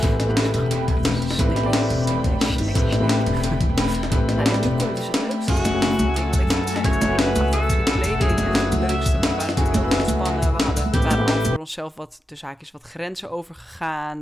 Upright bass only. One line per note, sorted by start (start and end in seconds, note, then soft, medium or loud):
0.03 0.52 A1 loud
0.54 0.95 E1 loud
0.97 1.38 E1 medium
1.39 1.89 A1 loud
1.90 2.24 E1 loud
2.24 2.32 E1 medium
2.58 2.74 G1 medium
2.75 3.25 A1 loud
3.27 3.68 E1 loud
3.69 4.10 E1 medium
4.12 4.62 A1 loud
4.63 4.80 E1 loud
5.48 5.98 F#1 loud
5.99 6.41 C#2 loud
6.42 6.83 F#2 medium
6.84 7.34 F#1 loud
7.36 7.71 C#2 loud
7.70 7.77 F#2 medium
8.04 8.19 E1 medium
8.21 8.71 F#1 loud
8.72 9.13 C#2 loud
9.15 9.56 F#2 medium
9.57 10.07 F#1 loud
10.08 10.50 C#2 loud
10.77 10.92 C#2 loud
10.94 11.43 A1 loud
11.45 11.56 E1 loud